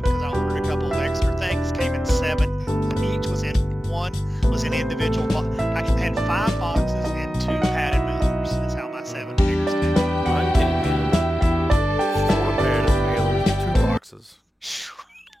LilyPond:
<<
  \new Staff \with { instrumentName = "Violin section" } { \time 4/4 \key e \minor \tempo 4 = 103 r1 | r1 | r1 | r1 |
<g' g''>1 | <a' a''>2 <g' g''>4. <a' a''>8 | }
  \new Staff \with { instrumentName = "Grand piano" } { \time 4/4 \key e \minor <b b'>8 g'4 <e' e''>4 <d' d''>8 <c' c''>8 <b b'>8~ | <b b'>8 <a a'>8 <b b'>2~ <b b'>8 r8 | <c' c''>8 <a a'>4 <e' e''>4 <d' d''>4 <dis' dis''>8 | <dis' dis''>8. <dis' dis''>16 <fis' fis''>8 <e' e''>8 <dis' dis''>4. r8 |
r8 <d' d''>8 <b b'>8 <fis' fis''>8 <e' e''>8 <e' e''>8 <e' e''>8 <e' e''>8 | <d' d''>8 <g' g''>8 <e' e''>8 <d' d''>8 <b b'>4. r8 | }
  \new Staff \with { instrumentName = "Grand piano" } { \time 4/4 \key e \minor r8 <g d' fis'>2.~ <g d' fis'>8 | r8 <d g b>2. <c a b>8 | r2 <c a b>8 r4 <dis fis b>8 | r1 |
<g d' g'>1 | r4. <g b>8 r4. <a b c'>8 | }
  \new Staff \with { instrumentName = "Tonewheel organ" } { \time 4/4 \key e \minor r1 | r1 | r1 | r1 |
d'1~ | d'2.~ d'8 b'8 | }
  \new Staff \with { instrumentName = "Tonewheel organ" } { \clef bass \time 4/4 \key e \minor r1 | r1 | r1 | r1 |
<e g'>1 | <g b'>2.~ <g b'>8 <c a>8 | }
  \new Staff \with { instrumentName = "Fingered electric bass" } { \clef bass \time 4/4 \key e \minor e,,8 e,,8 e,,8 e,,8 e,,8 e,,8 e,,8 e,,8 | g,,8 g,,8 g,,8 g,,8 g,,8 g,,8 g,,8 a,,8~ | a,,8 a,,8 a,,8 a,,8 a,,8 a,,8 a,,8 b,,8~ | b,,8 b,,8 b,,8 b,,8 b,,8 b,,8 r4 |
e,8 r16 e,16 e,8 e,8 e,8 d,8 e,8 e,8 | g,,8 r16 g,,16 g,,8 g,,8 g,,8 fis,,8 g,,8 a,,8 | }
  \new DrumStaff \with { instrumentName = "Drums" } \drummode { \time 4/4 <hh bd>8 hh16 hh16 hh8 hh16 hh16 <hh bd>8 hh8 hh8 <hh bd>8 | <hh bd>8 hh16 hh16 hh8 hh8 <hh bd>8 hh8 hh8 <hh bd>8 | hh8 hh16 sn16 <hh sn>8 hh8 <hh bd>8 hh8 <hh sn>8 <hh bd>8 | hh8 hh8 <hh sn>8 <hh bd>8 <hh bd>8 hh8 r4 |
<cymc bd>8 hh16 <hh sn>16 <hh sn>8 hh8 <hh bd>8 hh8 <hh sn>8 <hh bd>8 | <hh bd>8 hh16 sn16 <hh sn>8 hh16 hh16 <hh bd>8 hh8 <hh sn>8 <hh bd>8 | }
>>